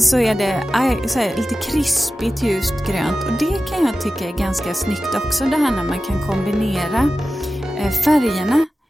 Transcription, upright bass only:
X:1
M:2/4
L:1/8
Q:1/4=138
K:Bbm
V:1 name="Upright bass" clef=bass
G,,,2 D,,2 | B,,,2 F,,2 | B,,,2 D,,2 | G,,,2 D,,2 |
B,,,2 F,,2 | B,,,2 F,,2 | B,,,2 =A,,,2 | G,,,2 D,,2 |
G,,,2 D,,2 | B,,,2 F,,2 |]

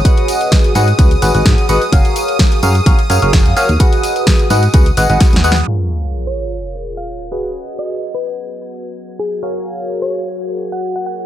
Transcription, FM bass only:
X:1
M:4/4
L:1/16
Q:"Swing 16ths" 1/4=128
K:G#dor
V:1 name="FM bass" clef=bass
z6 G,, z C,, z G,,, G,,, G,, z G,,, z | F,,, z4 z F,, z A,,, z F,, F,,,2 F,, z D,, | z6 G,, z C,, z G,,, G,,, z D,,3 | z16 |
z16 | z16 |]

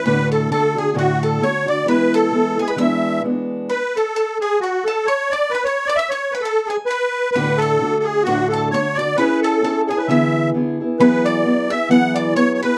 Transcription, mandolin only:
X:1
M:2/4
L:1/16
Q:"Swing" 1/4=132
K:Emix
V:1 name="Mandolin"
b2 a2 a2 g2 | f2 a2 c'2 d'2 | b2 a4 g b | e'4 z4 |
b2 a2 a2 g2 | f2 a2 c'2 d'2 | b c'2 d' e' c'2 b | a2 g2 b4 |
b2 a6 | f2 a2 c'2 d'2 | b2 a2 a2 g2 | e'4 z4 |
b2 d'4 e'2 | f2 d'2 c'2 b2 |]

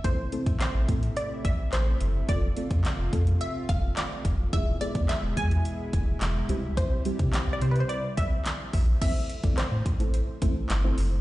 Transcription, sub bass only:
X:1
M:4/4
L:1/16
Q:1/4=107
K:Am
V:1 name="Sub bass" clef=bass
A,,,2 z A,, z A,,, A,,2 z2 A,,,2 A,,,2 ^F,,,2 | F,,,2 z F,, z F,,, F,,2 z2 F,,,2 z2 F,,,2 | E,,,2 z E,, z E,,, E,,2 z2 E,,,2 E,,,2 C,,2 | C,,2 z C, z C,, C,2 z2 C,,2 z2 _B,,,2 |
A,,, z2 A,,, A,, A,, z A,,,2 z A,,,2 G,,,2 ^F,,,2 |]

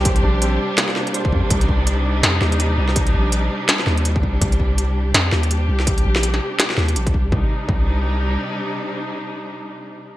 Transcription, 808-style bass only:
X:1
M:4/4
L:1/8
Q:"Swing 16ths" 1/4=165
K:Cm
V:1 name="808-style bass" clef=bass
C,, B,,,2 z4 F,, | C,,4 F,, E,,2 C,,- | C,, B,,,2 z2 E,,2 C,, | C,,4 F,, E,,2 C,,- |
C,, B,,,2 z2 E,, B,,, C,, | C,, z C,,4 z2 | z8 |]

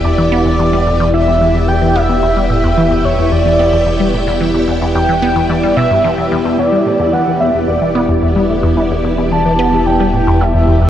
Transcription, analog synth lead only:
X:1
M:4/4
L:1/8
Q:1/4=110
K:Em
V:1 name="Analog synth lead"
d4 e2 g e- | e3 ^c d3 z | z2 g2 d e2 z | d2 f e d3 z |
z2 a2 g2 e2 |]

